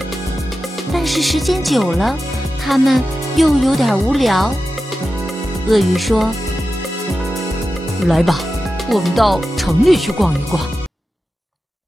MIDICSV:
0, 0, Header, 1, 5, 480
1, 0, Start_track
1, 0, Key_signature, 4, "minor"
1, 0, Tempo, 517241
1, 833, Time_signature, 4, 2, 24, 8
1, 10079, End_track
2, 0, Start_track
2, 0, Title_t, "String machine"
2, 0, Program_c, 0, 50
2, 0, Note_on_c, 0, 59, 87
2, 0, Note_on_c, 0, 78, 76
2, 0, Note_on_c, 0, 80, 83
2, 0, Note_on_c, 0, 87, 92
2, 795, Note_off_c, 0, 78, 0
2, 796, Note_off_c, 0, 80, 0
2, 797, Note_off_c, 0, 59, 0
2, 832, Note_on_c, 0, 78, 80
2, 832, Note_on_c, 0, 83, 77
2, 833, Note_on_c, 0, 73, 82
2, 4635, Note_off_c, 0, 87, 0
2, 4636, Note_off_c, 0, 73, 0
2, 4636, Note_off_c, 0, 78, 0
2, 4675, Note_on_c, 0, 88, 95
2, 4676, Note_on_c, 0, 68, 89
2, 4677, Note_on_c, 0, 78, 81
2, 8475, Note_off_c, 0, 83, 0
2, 8477, Note_off_c, 0, 68, 0
2, 8477, Note_off_c, 0, 88, 0
2, 8513, Note_on_c, 0, 71, 88
2, 8513, Note_on_c, 0, 85, 78
2, 8514, Note_on_c, 0, 87, 93
2, 10079, Note_off_c, 0, 71, 0
2, 10079, Note_off_c, 0, 78, 0
2, 10079, Note_off_c, 0, 85, 0
2, 10079, Note_off_c, 0, 87, 0
2, 10079, End_track
3, 0, Start_track
3, 0, Title_t, "Tine electric piano"
3, 0, Program_c, 1, 4
3, 0, Control_c, 1, 64, 127
3, 0, Note_on_c, 1, 54, 80
3, 0, Note_on_c, 1, 61, 70
3, 0, Note_on_c, 1, 64, 71
3, 0, Note_on_c, 1, 68, 71
3, 0, Note_on_c, 1, 70, 85
3, 781, Note_off_c, 1, 54, 0
3, 788, Note_off_c, 1, 61, 0
3, 795, Note_off_c, 1, 64, 0
3, 802, Note_off_c, 1, 68, 0
3, 805, Note_on_c, 1, 49, 76
3, 809, Note_off_c, 1, 70, 0
3, 818, Note_on_c, 1, 61, 69
3, 832, Note_on_c, 1, 63, 70
3, 847, Control_c, 1, 64, 0
3, 847, Note_on_c, 1, 66, 69
3, 861, Note_on_c, 1, 69, 69
3, 911, Note_off_c, 1, 69, 0
3, 918, Note_on_c, 1, 71, 80
3, 1018, Control_c, 1, 64, 127
3, 2702, Note_off_c, 1, 49, 0
3, 2708, Note_off_c, 1, 61, 0
3, 2716, Note_off_c, 1, 63, 0
3, 2723, Note_off_c, 1, 66, 0
3, 2727, Note_on_c, 1, 49, 78
3, 2742, Note_on_c, 1, 61, 69
3, 2756, Note_on_c, 1, 63, 72
3, 2758, Note_off_c, 1, 71, 0
3, 2769, Note_on_c, 1, 66, 72
3, 2784, Note_on_c, 1, 68, 82
3, 4623, Note_off_c, 1, 49, 0
3, 4631, Note_off_c, 1, 61, 0
3, 4637, Note_off_c, 1, 63, 0
3, 4644, Note_off_c, 1, 66, 0
3, 4645, Note_on_c, 1, 54, 78
3, 4651, Note_off_c, 1, 68, 0
3, 4661, Note_on_c, 1, 61, 68
3, 4674, Note_on_c, 1, 64, 73
3, 4684, Control_c, 1, 64, 0
3, 4688, Note_on_c, 1, 68, 70
3, 4703, Note_on_c, 1, 70, 69
3, 4751, Note_off_c, 1, 70, 0
3, 4760, Note_on_c, 1, 71, 82
3, 4870, Control_c, 1, 64, 127
3, 6542, Note_off_c, 1, 54, 0
3, 6550, Note_off_c, 1, 61, 0
3, 6556, Note_off_c, 1, 64, 0
3, 6563, Note_off_c, 1, 68, 0
3, 6565, Note_on_c, 1, 54, 75
3, 6579, Note_on_c, 1, 61, 69
3, 6594, Note_on_c, 1, 64, 74
3, 6599, Note_off_c, 1, 71, 0
3, 6607, Note_on_c, 1, 68, 72
3, 6622, Note_on_c, 1, 70, 69
3, 6671, Note_off_c, 1, 70, 0
3, 6679, Note_on_c, 1, 71, 86
3, 7793, Note_on_c, 1, 76, 77
3, 8016, Note_off_c, 1, 76, 0
3, 8032, Note_on_c, 1, 80, 81
3, 8225, Note_off_c, 1, 54, 0
3, 8232, Note_off_c, 1, 61, 0
3, 8240, Note_off_c, 1, 64, 0
3, 8247, Note_off_c, 1, 68, 0
3, 8256, Note_off_c, 1, 80, 0
3, 8258, Note_on_c, 1, 54, 56
3, 8265, Note_on_c, 1, 61, 53
3, 8270, Note_on_c, 1, 64, 50
3, 8271, Note_on_c, 1, 82, 70
3, 8278, Note_on_c, 1, 68, 54
3, 8283, Note_off_c, 1, 71, 0
3, 8286, Note_on_c, 1, 73, 64
3, 8485, Note_on_c, 1, 49, 73
3, 8488, Note_off_c, 1, 61, 0
3, 8495, Note_off_c, 1, 82, 0
3, 8499, Note_on_c, 1, 61, 68
3, 8506, Note_off_c, 1, 54, 0
3, 8512, Note_off_c, 1, 64, 0
3, 8513, Note_on_c, 1, 63, 69
3, 8516, Note_off_c, 1, 68, 0
3, 8520, Note_off_c, 1, 73, 0
3, 8526, Control_c, 1, 64, 0
3, 8527, Note_on_c, 1, 66, 72
3, 8541, Note_on_c, 1, 69, 67
3, 8591, Note_off_c, 1, 69, 0
3, 8598, Note_on_c, 1, 71, 88
3, 8675, Control_c, 1, 64, 127
3, 10079, Note_off_c, 1, 49, 0
3, 10079, Note_off_c, 1, 61, 0
3, 10079, Note_off_c, 1, 63, 0
3, 10079, Note_off_c, 1, 66, 0
3, 10079, Note_off_c, 1, 71, 0
3, 10079, End_track
4, 0, Start_track
4, 0, Title_t, "Log drum bass"
4, 0, Program_c, 2, 39
4, 0, Note_on_c, 2, 32, 106
4, 216, Note_off_c, 2, 32, 0
4, 245, Note_on_c, 2, 32, 89
4, 344, Note_off_c, 2, 32, 0
4, 1204, Note_on_c, 2, 37, 96
4, 1524, Note_off_c, 2, 37, 0
4, 1552, Note_on_c, 2, 49, 109
4, 1773, Note_off_c, 2, 49, 0
4, 1795, Note_on_c, 2, 37, 101
4, 1915, Note_off_c, 2, 37, 0
4, 1927, Note_on_c, 2, 35, 99
4, 2146, Note_off_c, 2, 35, 0
4, 2165, Note_on_c, 2, 37, 89
4, 2264, Note_off_c, 2, 37, 0
4, 3124, Note_on_c, 2, 37, 99
4, 3444, Note_off_c, 2, 37, 0
4, 3474, Note_on_c, 2, 49, 103
4, 3694, Note_off_c, 2, 49, 0
4, 3717, Note_on_c, 2, 37, 98
4, 4056, Note_off_c, 2, 37, 0
4, 4087, Note_on_c, 2, 37, 95
4, 4185, Note_off_c, 2, 37, 0
4, 5046, Note_on_c, 2, 30, 97
4, 5365, Note_off_c, 2, 30, 0
4, 5394, Note_on_c, 2, 42, 108
4, 5613, Note_off_c, 2, 42, 0
4, 5634, Note_on_c, 2, 32, 105
4, 5755, Note_off_c, 2, 32, 0
4, 5766, Note_on_c, 2, 30, 86
4, 5986, Note_off_c, 2, 30, 0
4, 6007, Note_on_c, 2, 32, 90
4, 6105, Note_off_c, 2, 32, 0
4, 6967, Note_on_c, 2, 30, 100
4, 7285, Note_off_c, 2, 30, 0
4, 7313, Note_on_c, 2, 42, 104
4, 7533, Note_off_c, 2, 42, 0
4, 7554, Note_on_c, 2, 32, 104
4, 7895, Note_off_c, 2, 32, 0
4, 7924, Note_on_c, 2, 32, 92
4, 8024, Note_off_c, 2, 32, 0
4, 8884, Note_on_c, 2, 37, 94
4, 9204, Note_off_c, 2, 37, 0
4, 9233, Note_on_c, 2, 49, 103
4, 9453, Note_off_c, 2, 49, 0
4, 9475, Note_on_c, 2, 37, 97
4, 9595, Note_off_c, 2, 37, 0
4, 9604, Note_on_c, 2, 35, 100
4, 9825, Note_off_c, 2, 35, 0
4, 9845, Note_on_c, 2, 37, 97
4, 9944, Note_off_c, 2, 37, 0
4, 10079, End_track
5, 0, Start_track
5, 0, Title_t, "Drums"
5, 7, Note_on_c, 9, 37, 110
5, 7, Note_on_c, 9, 82, 57
5, 99, Note_off_c, 9, 82, 0
5, 100, Note_off_c, 9, 37, 0
5, 115, Note_on_c, 9, 38, 67
5, 116, Note_on_c, 9, 46, 53
5, 116, Note_on_c, 9, 82, 94
5, 208, Note_off_c, 9, 38, 0
5, 209, Note_off_c, 9, 46, 0
5, 209, Note_off_c, 9, 82, 0
5, 245, Note_on_c, 9, 82, 54
5, 337, Note_off_c, 9, 82, 0
5, 352, Note_on_c, 9, 36, 94
5, 358, Note_on_c, 9, 82, 67
5, 445, Note_off_c, 9, 36, 0
5, 451, Note_off_c, 9, 82, 0
5, 482, Note_on_c, 9, 38, 71
5, 483, Note_on_c, 9, 82, 55
5, 575, Note_off_c, 9, 38, 0
5, 576, Note_off_c, 9, 82, 0
5, 592, Note_on_c, 9, 37, 100
5, 597, Note_on_c, 9, 46, 64
5, 597, Note_on_c, 9, 82, 105
5, 685, Note_off_c, 9, 37, 0
5, 690, Note_off_c, 9, 46, 0
5, 690, Note_off_c, 9, 82, 0
5, 725, Note_on_c, 9, 38, 68
5, 728, Note_on_c, 9, 82, 49
5, 818, Note_off_c, 9, 38, 0
5, 821, Note_off_c, 9, 82, 0
5, 831, Note_on_c, 9, 82, 76
5, 832, Note_on_c, 9, 36, 121
5, 923, Note_off_c, 9, 82, 0
5, 925, Note_off_c, 9, 36, 0
5, 963, Note_on_c, 9, 82, 55
5, 1056, Note_off_c, 9, 82, 0
5, 1069, Note_on_c, 9, 37, 99
5, 1070, Note_on_c, 9, 46, 51
5, 1070, Note_on_c, 9, 82, 95
5, 1161, Note_off_c, 9, 37, 0
5, 1163, Note_off_c, 9, 46, 0
5, 1163, Note_off_c, 9, 82, 0
5, 1201, Note_on_c, 9, 82, 50
5, 1294, Note_off_c, 9, 82, 0
5, 1309, Note_on_c, 9, 82, 73
5, 1313, Note_on_c, 9, 36, 101
5, 1402, Note_off_c, 9, 82, 0
5, 1406, Note_off_c, 9, 36, 0
5, 1437, Note_on_c, 9, 82, 51
5, 1530, Note_off_c, 9, 82, 0
5, 1555, Note_on_c, 9, 46, 60
5, 1555, Note_on_c, 9, 82, 94
5, 1648, Note_off_c, 9, 46, 0
5, 1648, Note_off_c, 9, 82, 0
5, 1683, Note_on_c, 9, 82, 57
5, 1685, Note_on_c, 9, 37, 102
5, 1776, Note_off_c, 9, 82, 0
5, 1778, Note_off_c, 9, 37, 0
5, 1795, Note_on_c, 9, 36, 120
5, 1796, Note_on_c, 9, 82, 73
5, 1888, Note_off_c, 9, 36, 0
5, 1889, Note_off_c, 9, 82, 0
5, 1926, Note_on_c, 9, 37, 112
5, 1926, Note_on_c, 9, 82, 57
5, 2019, Note_off_c, 9, 37, 0
5, 2019, Note_off_c, 9, 82, 0
5, 2035, Note_on_c, 9, 46, 54
5, 2035, Note_on_c, 9, 82, 90
5, 2128, Note_off_c, 9, 46, 0
5, 2128, Note_off_c, 9, 82, 0
5, 2164, Note_on_c, 9, 82, 55
5, 2257, Note_off_c, 9, 82, 0
5, 2272, Note_on_c, 9, 36, 96
5, 2276, Note_on_c, 9, 82, 67
5, 2365, Note_off_c, 9, 36, 0
5, 2369, Note_off_c, 9, 82, 0
5, 2402, Note_on_c, 9, 82, 58
5, 2495, Note_off_c, 9, 82, 0
5, 2512, Note_on_c, 9, 37, 100
5, 2517, Note_on_c, 9, 46, 60
5, 2517, Note_on_c, 9, 82, 106
5, 2605, Note_off_c, 9, 37, 0
5, 2610, Note_off_c, 9, 46, 0
5, 2610, Note_off_c, 9, 82, 0
5, 2647, Note_on_c, 9, 82, 49
5, 2740, Note_off_c, 9, 82, 0
5, 2751, Note_on_c, 9, 82, 78
5, 2753, Note_on_c, 9, 36, 120
5, 2844, Note_off_c, 9, 82, 0
5, 2845, Note_off_c, 9, 36, 0
5, 2885, Note_on_c, 9, 82, 58
5, 2978, Note_off_c, 9, 82, 0
5, 2992, Note_on_c, 9, 46, 52
5, 2992, Note_on_c, 9, 82, 90
5, 3084, Note_off_c, 9, 46, 0
5, 3084, Note_off_c, 9, 82, 0
5, 3123, Note_on_c, 9, 82, 51
5, 3216, Note_off_c, 9, 82, 0
5, 3230, Note_on_c, 9, 82, 74
5, 3234, Note_on_c, 9, 36, 98
5, 3323, Note_off_c, 9, 82, 0
5, 3327, Note_off_c, 9, 36, 0
5, 3359, Note_on_c, 9, 82, 54
5, 3365, Note_on_c, 9, 37, 98
5, 3452, Note_off_c, 9, 82, 0
5, 3458, Note_off_c, 9, 37, 0
5, 3475, Note_on_c, 9, 46, 59
5, 3475, Note_on_c, 9, 82, 99
5, 3568, Note_off_c, 9, 46, 0
5, 3568, Note_off_c, 9, 82, 0
5, 3602, Note_on_c, 9, 82, 58
5, 3604, Note_on_c, 9, 37, 105
5, 3695, Note_off_c, 9, 82, 0
5, 3697, Note_off_c, 9, 37, 0
5, 3716, Note_on_c, 9, 36, 122
5, 3716, Note_on_c, 9, 82, 74
5, 3808, Note_off_c, 9, 36, 0
5, 3809, Note_off_c, 9, 82, 0
5, 3846, Note_on_c, 9, 37, 107
5, 3846, Note_on_c, 9, 82, 59
5, 3939, Note_off_c, 9, 37, 0
5, 3939, Note_off_c, 9, 82, 0
5, 3953, Note_on_c, 9, 38, 66
5, 3954, Note_on_c, 9, 46, 52
5, 3954, Note_on_c, 9, 82, 92
5, 4045, Note_off_c, 9, 38, 0
5, 4047, Note_off_c, 9, 46, 0
5, 4047, Note_off_c, 9, 82, 0
5, 4084, Note_on_c, 9, 82, 55
5, 4177, Note_off_c, 9, 82, 0
5, 4193, Note_on_c, 9, 36, 94
5, 4198, Note_on_c, 9, 82, 66
5, 4286, Note_off_c, 9, 36, 0
5, 4291, Note_off_c, 9, 82, 0
5, 4323, Note_on_c, 9, 82, 57
5, 4415, Note_off_c, 9, 82, 0
5, 4434, Note_on_c, 9, 37, 100
5, 4439, Note_on_c, 9, 46, 59
5, 4439, Note_on_c, 9, 82, 101
5, 4526, Note_off_c, 9, 37, 0
5, 4531, Note_off_c, 9, 46, 0
5, 4531, Note_off_c, 9, 82, 0
5, 4567, Note_on_c, 9, 38, 72
5, 4570, Note_on_c, 9, 82, 48
5, 4660, Note_off_c, 9, 38, 0
5, 4662, Note_off_c, 9, 82, 0
5, 4671, Note_on_c, 9, 82, 72
5, 4673, Note_on_c, 9, 36, 126
5, 4764, Note_off_c, 9, 82, 0
5, 4766, Note_off_c, 9, 36, 0
5, 4806, Note_on_c, 9, 82, 57
5, 4899, Note_off_c, 9, 82, 0
5, 4909, Note_on_c, 9, 37, 100
5, 4910, Note_on_c, 9, 46, 53
5, 4910, Note_on_c, 9, 82, 89
5, 5002, Note_off_c, 9, 37, 0
5, 5003, Note_off_c, 9, 46, 0
5, 5003, Note_off_c, 9, 82, 0
5, 5042, Note_on_c, 9, 82, 48
5, 5135, Note_off_c, 9, 82, 0
5, 5150, Note_on_c, 9, 82, 73
5, 5154, Note_on_c, 9, 36, 100
5, 5243, Note_off_c, 9, 82, 0
5, 5247, Note_off_c, 9, 36, 0
5, 5278, Note_on_c, 9, 82, 54
5, 5371, Note_off_c, 9, 82, 0
5, 5394, Note_on_c, 9, 46, 58
5, 5394, Note_on_c, 9, 82, 97
5, 5487, Note_off_c, 9, 46, 0
5, 5487, Note_off_c, 9, 82, 0
5, 5524, Note_on_c, 9, 82, 59
5, 5526, Note_on_c, 9, 37, 105
5, 5617, Note_off_c, 9, 82, 0
5, 5618, Note_off_c, 9, 37, 0
5, 5635, Note_on_c, 9, 36, 118
5, 5635, Note_on_c, 9, 82, 73
5, 5728, Note_off_c, 9, 36, 0
5, 5728, Note_off_c, 9, 82, 0
5, 5764, Note_on_c, 9, 37, 102
5, 5764, Note_on_c, 9, 82, 56
5, 5856, Note_off_c, 9, 82, 0
5, 5857, Note_off_c, 9, 37, 0
5, 5874, Note_on_c, 9, 46, 54
5, 5874, Note_on_c, 9, 82, 92
5, 5967, Note_off_c, 9, 46, 0
5, 5967, Note_off_c, 9, 82, 0
5, 6003, Note_on_c, 9, 82, 55
5, 6095, Note_off_c, 9, 82, 0
5, 6111, Note_on_c, 9, 36, 91
5, 6115, Note_on_c, 9, 82, 68
5, 6204, Note_off_c, 9, 36, 0
5, 6208, Note_off_c, 9, 82, 0
5, 6241, Note_on_c, 9, 82, 58
5, 6334, Note_off_c, 9, 82, 0
5, 6352, Note_on_c, 9, 37, 95
5, 6357, Note_on_c, 9, 46, 63
5, 6357, Note_on_c, 9, 82, 109
5, 6445, Note_off_c, 9, 37, 0
5, 6450, Note_off_c, 9, 46, 0
5, 6450, Note_off_c, 9, 82, 0
5, 6487, Note_on_c, 9, 82, 49
5, 6580, Note_off_c, 9, 82, 0
5, 6590, Note_on_c, 9, 82, 76
5, 6592, Note_on_c, 9, 36, 120
5, 6683, Note_off_c, 9, 82, 0
5, 6684, Note_off_c, 9, 36, 0
5, 6724, Note_on_c, 9, 82, 57
5, 6817, Note_off_c, 9, 82, 0
5, 6830, Note_on_c, 9, 46, 52
5, 6830, Note_on_c, 9, 82, 87
5, 6923, Note_off_c, 9, 46, 0
5, 6923, Note_off_c, 9, 82, 0
5, 6962, Note_on_c, 9, 82, 47
5, 7055, Note_off_c, 9, 82, 0
5, 7070, Note_on_c, 9, 82, 70
5, 7074, Note_on_c, 9, 36, 99
5, 7162, Note_off_c, 9, 82, 0
5, 7166, Note_off_c, 9, 36, 0
5, 7199, Note_on_c, 9, 82, 55
5, 7205, Note_on_c, 9, 37, 97
5, 7292, Note_off_c, 9, 82, 0
5, 7297, Note_off_c, 9, 37, 0
5, 7315, Note_on_c, 9, 46, 59
5, 7315, Note_on_c, 9, 82, 94
5, 7407, Note_off_c, 9, 46, 0
5, 7407, Note_off_c, 9, 82, 0
5, 7442, Note_on_c, 9, 82, 56
5, 7444, Note_on_c, 9, 37, 100
5, 7445, Note_on_c, 9, 36, 98
5, 7535, Note_off_c, 9, 82, 0
5, 7536, Note_off_c, 9, 37, 0
5, 7538, Note_off_c, 9, 36, 0
5, 7554, Note_on_c, 9, 36, 117
5, 7554, Note_on_c, 9, 82, 69
5, 7647, Note_off_c, 9, 36, 0
5, 7647, Note_off_c, 9, 82, 0
5, 7684, Note_on_c, 9, 82, 55
5, 7685, Note_on_c, 9, 37, 107
5, 7777, Note_off_c, 9, 82, 0
5, 7778, Note_off_c, 9, 37, 0
5, 7792, Note_on_c, 9, 38, 70
5, 7794, Note_on_c, 9, 46, 53
5, 7794, Note_on_c, 9, 82, 93
5, 7885, Note_off_c, 9, 38, 0
5, 7887, Note_off_c, 9, 46, 0
5, 7887, Note_off_c, 9, 82, 0
5, 7922, Note_on_c, 9, 82, 55
5, 8015, Note_off_c, 9, 82, 0
5, 8031, Note_on_c, 9, 36, 91
5, 8034, Note_on_c, 9, 82, 66
5, 8124, Note_off_c, 9, 36, 0
5, 8127, Note_off_c, 9, 82, 0
5, 8162, Note_on_c, 9, 38, 69
5, 8162, Note_on_c, 9, 82, 59
5, 8254, Note_off_c, 9, 38, 0
5, 8255, Note_off_c, 9, 82, 0
5, 8271, Note_on_c, 9, 37, 103
5, 8276, Note_on_c, 9, 46, 61
5, 8276, Note_on_c, 9, 82, 108
5, 8364, Note_off_c, 9, 37, 0
5, 8369, Note_off_c, 9, 46, 0
5, 8369, Note_off_c, 9, 82, 0
5, 8404, Note_on_c, 9, 38, 70
5, 8407, Note_on_c, 9, 82, 48
5, 8497, Note_off_c, 9, 38, 0
5, 8499, Note_off_c, 9, 82, 0
5, 8510, Note_on_c, 9, 82, 79
5, 8511, Note_on_c, 9, 64, 79
5, 8512, Note_on_c, 9, 36, 124
5, 8602, Note_off_c, 9, 82, 0
5, 8603, Note_off_c, 9, 64, 0
5, 8605, Note_off_c, 9, 36, 0
5, 8645, Note_on_c, 9, 82, 56
5, 8650, Note_on_c, 9, 63, 76
5, 8738, Note_off_c, 9, 82, 0
5, 8743, Note_off_c, 9, 63, 0
5, 8751, Note_on_c, 9, 37, 97
5, 8752, Note_on_c, 9, 46, 53
5, 8752, Note_on_c, 9, 82, 87
5, 8844, Note_off_c, 9, 37, 0
5, 8845, Note_off_c, 9, 46, 0
5, 8845, Note_off_c, 9, 82, 0
5, 8884, Note_on_c, 9, 82, 49
5, 8977, Note_off_c, 9, 82, 0
5, 8992, Note_on_c, 9, 82, 69
5, 8994, Note_on_c, 9, 36, 100
5, 9085, Note_off_c, 9, 82, 0
5, 9087, Note_off_c, 9, 36, 0
5, 9121, Note_on_c, 9, 82, 53
5, 9126, Note_on_c, 9, 63, 52
5, 9214, Note_off_c, 9, 82, 0
5, 9219, Note_off_c, 9, 63, 0
5, 9232, Note_on_c, 9, 63, 80
5, 9232, Note_on_c, 9, 64, 83
5, 9237, Note_on_c, 9, 46, 60
5, 9237, Note_on_c, 9, 82, 99
5, 9325, Note_off_c, 9, 63, 0
5, 9325, Note_off_c, 9, 64, 0
5, 9330, Note_off_c, 9, 46, 0
5, 9330, Note_off_c, 9, 82, 0
5, 9367, Note_on_c, 9, 82, 55
5, 9369, Note_on_c, 9, 37, 106
5, 9459, Note_off_c, 9, 82, 0
5, 9461, Note_off_c, 9, 37, 0
5, 9473, Note_on_c, 9, 64, 70
5, 9476, Note_on_c, 9, 36, 116
5, 9479, Note_on_c, 9, 82, 73
5, 9566, Note_off_c, 9, 64, 0
5, 9569, Note_off_c, 9, 36, 0
5, 9571, Note_off_c, 9, 82, 0
5, 9608, Note_on_c, 9, 37, 102
5, 9608, Note_on_c, 9, 82, 56
5, 9701, Note_off_c, 9, 37, 0
5, 9701, Note_off_c, 9, 82, 0
5, 9713, Note_on_c, 9, 63, 72
5, 9717, Note_on_c, 9, 46, 54
5, 9717, Note_on_c, 9, 82, 89
5, 9806, Note_off_c, 9, 63, 0
5, 9810, Note_off_c, 9, 46, 0
5, 9810, Note_off_c, 9, 82, 0
5, 9845, Note_on_c, 9, 82, 55
5, 9846, Note_on_c, 9, 63, 77
5, 9938, Note_off_c, 9, 82, 0
5, 9939, Note_off_c, 9, 63, 0
5, 9953, Note_on_c, 9, 36, 94
5, 9958, Note_on_c, 9, 82, 67
5, 10046, Note_off_c, 9, 36, 0
5, 10051, Note_off_c, 9, 82, 0
5, 10079, End_track
0, 0, End_of_file